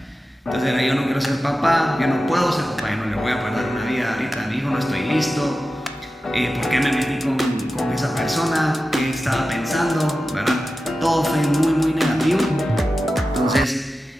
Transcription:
0.46 B2 G3 A3 F#4
1.25 finger snap
1.62 B2 G3 A3 F#4
1.99 B2 G3 A3
2.03 F#4
2.78 finger snap
3.16 B2 G3 A3 F#4
3.53 C#3 G3 B3
3.57 F#4
4.32 finger snap
4.70 C#3 G3 B3 F#4
5.07 C#3 G3 B3
5.11 F#4
5.86 finger snap
6.24 C#3 G3 B3 F#4
6.61 E3 A3 C#4 F#4, closed hi-hat
6.82 closed hi-hat
6.93 closed hi-hat
7.02 closed hi-hat
7.21 closed hi-hat
7.40 finger snap, snare, closed hi-hat
7.59 closed hi-hat
7.70 closed hi-hat
7.78 E3 A3 C#4 F#4, closed hi-hat
7.98 closed hi-hat
8.15 E3 A3 C#4, closed hi-hat
8.19 F#4
8.36 closed hi-hat
8.47 closed hi-hat
8.55 closed hi-hat
8.75 closed hi-hat
8.94 finger snap, snare, closed hi-hat
9.13 closed hi-hat
9.23 closed hi-hat
9.31 D#3 G3 C4 F4, closed hi-hat
9.52 closed hi-hat
9.69 D#3 G3 C4 F4, closed hi-hat
9.90 closed hi-hat
10.00 closed hi-hat
10.09 closed hi-hat
10.28 closed hi-hat
10.48 finger snap, snare, closed hi-hat
10.67 closed hi-hat
10.77 closed hi-hat
10.85 D#3 G3 C4 F4, closed hi-hat
11.05 closed hi-hat
11.23 D#3 G3 C4 F4, closed hi-hat
11.44 closed hi-hat
11.54 closed hi-hat
11.63 closed hi-hat
11.82 closed hi-hat
12.02 finger snap, snare, closed hi-hat
12.21 snare, closed hi-hat
12.30 D#3 G3 C4 A#4, closed hi-hat
12.40 snare, closed hi-hat
12.50 mid tom
12.58 D#3 G3 C4 D#4, closed hi-hat
12.70 mid tom
12.76 G1 B2 G3 A3 D4 G4 A4 B4 D5 F#5, kick, clap, closed hi-hat, riser
12.98 closed hi-hat
13.08 G1 D4 G4 A4 B4 E5 F#5, closed hi-hat
13.17 kick, clap, closed hi-hat
13.36 closed hi-hat
13.55 D5, kick, clap, closed hi-hat

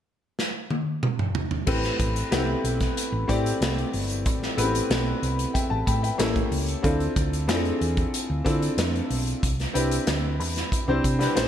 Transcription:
0.39 snare
0.70 high tom
1.03 mid tom
1.19 mid tom
1.35 floor tom
1.51 floor tom
1.67 A1 A3 C4 E4 G4 B4, kick, crash
1.84 snare, closed hi-hat
1.99 A1, kick, closed hi-hat
2.16 closed hi-hat
2.31 C2 A3 B3 E4 G4 B4, snare, closed hi-hat
2.38 C4
2.64 B1, closed hi-hat
2.80 kick, snare, closed hi-hat
2.97 closed hi-hat
3.12 A1
3.28 A2 A3 C4 E4 G4 D5, kick, closed hi-hat
3.46 closed hi-hat
3.61 C2, snare, closed hi-hat
3.78 closed hi-hat
3.93 G1, open hi-hat
4.10 closed hi-hat
4.26 A1, kick, closed hi-hat
4.43 snare
4.56 A1 A3 B3 E4 G4 B4, closed hi-hat
4.63 C4
4.75 closed hi-hat
4.90 B1, snare, closed hi-hat
5.22 C2, closed hi-hat
5.39 closed hi-hat
5.53 E5 G5, kick, closed hi-hat
5.70 A1 A5
5.86 A2 G5 B5, kick, closed hi-hat
6.02 E5 G5, closed hi-hat
6.18 A1 A#3 C#4 E4 G4 A4, snare, closed hi-hat
6.36 kick, closed hi-hat
6.51 C#2, open hi-hat
6.68 closed hi-hat
6.82 D2 C4 D4 E4 F4 A4, kick, closed hi-hat
7.00 closed hi-hat
7.16 D2, kick, closed hi-hat
7.33 closed hi-hat
7.48 F2 C4 D4 E4 F4 G#4, snare, closed hi-hat
7.55 A4
7.65 closed hi-hat
7.81 E2, closed hi-hat
7.97 kick, closed hi-hat
8.14 closed hi-hat
8.30 D2
8.44 D3 C4 D4 E4 F4 A4, kick, closed hi-hat
8.62 closed hi-hat
8.77 F2, snare, closed hi-hat
8.95 closed hi-hat
9.10 B1, open hi-hat
9.27 closed hi-hat
9.43 C2, kick, closed hi-hat
9.60 snare, closed hi-hat
9.73 C2 C4 D4 E4 G4 B4, closed hi-hat
9.91 closed hi-hat
10.07 D2, snare, closed hi-hat
10.40 E2, open hi-hat
10.56 snare, closed hi-hat
10.72 kick, closed hi-hat
10.88 C2 C4 D4 E4 G4 C5
11.04 C3, kick, closed hi-hat
11.19 C4 D4 E4 G4 B4, snare, closed hi-hat
11.35 A#1 A#3 C#4 F4 G#4 C5, snare, closed hi-hat

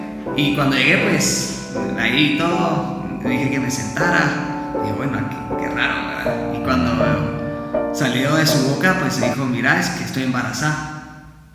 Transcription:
Already playing: D2 D3 A3 D4 F#4 C5
0.26 C2 C3 G3 C4 E4 B4
1.00 G3 C4 E4 B4
1.75 G3 C4 E4 B4
2.50 G3 C4 E4 F#4
3.24 D2 D3 F#3 C4 D4 A4
4.00 F#3 C4 D4 A4
4.74 F#3 C4 D4 A4
5.50 F#3 C4 D4 A4
6.25 A#1 A#2 A#3 D4 F4 D5
6.99 A#3 D4 F4 D5
7.73 A#3 D4 F4 D5
8.48 A#3 D4 F4 D5
9.21 D2 D3 A3 E4 F#4 D5

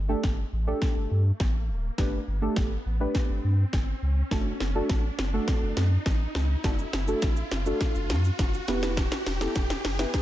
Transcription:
Already playing: G1, riser
0.08 A3 D4 G4 A4
0.23 G1, kick, snare
0.52 A1
0.67 A3 D4 G4 A4
0.82 kick, snare
0.96 G1
1.11 G2
1.40 A1, kick, snare
1.69 D1
1.98 G1 A3 D4 G4 B4, kick, snare
2.27 G1
2.42 A3 D4 G4 A4
2.56 G1, kick, snare
2.86 A1
3.00 A3 D4 G4 B4
3.15 kick, snare
3.29 G1
3.44 G2
3.73 G1, kick, snare
4.02 C#2
4.31 F#1 A3 D4 F#4 A4, kick, snare
4.60 F#1, snare
4.75 A3 D4 F#4 A4
4.89 A1, kick, snare
5.19 F#1, snare
5.33 A3 D4 F#4 A4
5.48 kick, snare
5.62 F#1
5.77 F#2, snare
6.06 A1, kick, snare
6.35 C#2, snare
6.64 F#1 A3 D4 F#4 A4, kick, snare, closed hi-hat, shaker
6.79 shaker
6.93 F#1, snare, closed hi-hat, shaker
7.08 A3 D4 F#4 A4, shaker
7.22 A1, kick, snare, closed hi-hat, shaker
7.37 shaker
7.51 F#1, snare, closed hi-hat, shaker
7.66 A3 D4 F#4 A4, shaker
7.81 kick, snare, closed hi-hat, shaker
7.95 F#1, shaker
8.10 F#2, snare, closed hi-hat, shaker
8.25 shaker
8.39 F#1, kick, snare, closed hi-hat, shaker
8.54 shaker
8.68 E1 B3 E4 G4 B4, snare, closed hi-hat, shaker
8.82 snare, shaker
8.97 kick, snare, closed hi-hat, shaker
9.12 snare, shaker
9.26 E1, snare, open hi-hat, shaker
9.41 B3 E4 G4 A4, snare, shaker
9.55 E1, kick, snare, closed hi-hat, shaker
9.70 snare, shaker
9.85 F#1, snare, open hi-hat, shaker
9.99 B3 E4 G4 B4, snare, shaker
10.14 kick, snare, closed hi-hat, shaker

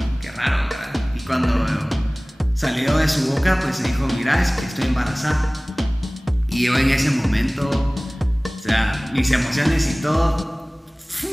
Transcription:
0.22 open hi-hat
0.36 closed hi-hat
0.47 kick, closed hi-hat
0.71 cross-stick, open hi-hat
0.84 closed hi-hat
0.95 kick, snare, closed hi-hat
1.19 open hi-hat
1.32 closed hi-hat
1.43 kick, cross-stick, closed hi-hat
1.56 cross-stick
1.68 open hi-hat
1.81 closed hi-hat
1.91 kick, snare, closed hi-hat
2.16 open hi-hat
2.29 closed hi-hat
2.40 kick, closed hi-hat
2.64 cross-stick, open hi-hat
2.77 closed hi-hat
2.88 kick, snare, closed hi-hat
3.13 open hi-hat
3.26 closed hi-hat
3.37 kick, cross-stick, closed hi-hat
3.61 open hi-hat
3.74 closed hi-hat
3.85 kick, snare, closed hi-hat
4.09 snare, open hi-hat
4.22 closed hi-hat
4.34 kick, closed hi-hat, crash, tambourine
4.58 cross-stick, open hi-hat, tambourine, high conga
4.70 closed hi-hat, tambourine
4.82 kick, snare, closed hi-hat, tambourine
4.95 high conga
5.06 open hi-hat, tambourine, low conga
5.19 closed hi-hat, tambourine
5.30 kick, cross-stick, closed hi-hat, tambourine, high conga
5.44 cross-stick
5.55 open hi-hat, tambourine
5.68 closed hi-hat, tambourine, high conga
5.78 kick, snare, closed hi-hat, tambourine
6.03 open hi-hat, tambourine, high conga
6.16 closed hi-hat, tambourine
6.27 kick, closed hi-hat
6.52 open hi-hat, tambourine, high conga
6.65 closed hi-hat, tambourine
6.75 kick, snare, closed hi-hat
6.89 high conga
6.99 open hi-hat, tambourine, low conga
7.12 closed hi-hat, tambourine
7.24 kick, cross-stick, closed hi-hat, tambourine, high conga
7.48 open hi-hat, tambourine
7.61 closed hi-hat, tambourine, high conga
7.72 kick, snare, closed hi-hat
7.96 open hi-hat, tambourine, high conga
8.10 closed hi-hat, tambourine
8.21 kick, closed hi-hat
8.45 cross-stick, open hi-hat, tambourine, high conga
8.58 closed hi-hat, tambourine
8.69 kick, snare, closed hi-hat
8.82 high conga
8.93 open hi-hat, tambourine, low conga
9.06 closed hi-hat, tambourine
9.17 kick, cross-stick, closed hi-hat, tambourine, high conga
9.31 cross-stick
9.42 open hi-hat, tambourine
9.55 closed hi-hat, tambourine, high conga
9.65 kick, snare, closed hi-hat, tambourine
9.90 open hi-hat, tambourine, high conga
10.03 closed hi-hat, tambourine
10.14 kick, closed hi-hat, tambourine
10.38 open hi-hat, tambourine, high conga

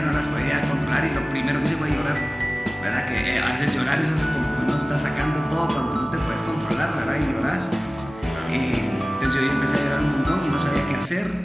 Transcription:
Already playing: E2 A2 E3 A3 C#4 E4 A4
0.11 D2 D3 F#3 A3 D4 F#4 A4 E5 A5 D6, kick, closed hi-hat
0.15 D4 E4
0.38 kick, closed hi-hat
0.42 F#6
0.63 D2, snare, closed hi-hat, tambourine
0.87 D2 D3 F#3 A3 D4 E4, closed hi-hat
1.14 A6, kick, closed hi-hat
1.40 D2, closed hi-hat
1.65 G#1, snare, closed hi-hat, tambourine
1.88 G1 G3 B3 D4 F#4 B5, kick, closed hi-hat
1.92 B4
2.15 B6, closed hi-hat
2.40 B6, kick, closed hi-hat
2.65 G1 G3 B3 D4 F#4, snare, closed hi-hat, tambourine
2.90 F#1 A6, closed hi-hat
3.17 G6, kick, closed hi-hat
3.43 snare, closed hi-hat
3.67 G2, snare, closed hi-hat, tambourine
3.80 B1
3.93 B1, closed hi-hat
4.17 D2 D3 F#3 A3 D4 E4 F#4 A4 E6, kick, closed hi-hat
4.22 F#6
4.43 kick, closed hi-hat
4.56 snare
4.68 D2 E6, snare, closed hi-hat, tambourine
4.92 D2 D3 F#3 A3 D4 E4, closed hi-hat
5.19 D6, kick, closed hi-hat
5.45 D2, closed hi-hat
5.69 D2 D6, snare, closed hi-hat, tambourine
5.95 E6, closed hi-hat
6.08 A#1
6.17 A2 E3 A3 C#4 E4 E5 C#6, kick
6.21 A1 E4 A4, closed hi-hat
6.45 closed hi-hat
6.58 snare
6.71 A1, snare, closed hi-hat, tambourine
6.94 F#1 A2 E3 A3 C#4 E4, closed hi-hat
7.21 kick, closed hi-hat
7.47 closed hi-hat
7.72 A2, snare, closed hi-hat, tambourine
7.85 C#2
7.98 C#2, closed hi-hat
8.21 E2 B2 E3 G3 B3 D4 G4 E5 B5 D6, kick, closed hi-hat
8.25 E4
8.47 E2 E3 G3 B3 D4 E4 G4, closed hi-hat
8.71 E2 G2 B2 E3 G3 B3 G4, kick, snare, closed hi-hat, tambourine
8.75 D4 E4
8.98 E2 B2 E3 G3 B3 D4 E4 G4 D6, closed hi-hat
9.23 E2 E3 G3 B3 G4 F#6, kick, closed hi-hat
9.49 D2 E2 B2 E3 G3 B3 G4, closed hi-hat
9.73 E3 G3 D4 E4, snare, closed hi-hat, tambourine
9.77 B3 G4
9.99 E3 G3 B3 D4 E4 G4, kick, closed hi-hat
10.23 E2 B2 E3 G3 B3 D4 E4 G4 E6, kick, closed hi-hat
10.49 E2 E3 G3 B3 D4 E4 G4, closed hi-hat
10.53 D6
10.74 E2 G2 B2 E3 G3 B3 D4 G4, kick, snare, closed hi-hat, tambourine
10.78 E4
11.00 G3 B3 D4 E4 G4, closed hi-hat

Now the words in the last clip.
Yo no las podía controlar y lo primero que hice fue llorar. ¿verdad? Que eh, a veces llorar eso es como que uno está sacando todo cuando no te puedes controlar, ¿verdad? Y lloras. Claro. Eh, entonces yo, yo, empecé a llorar un montón y no sabía qué hacer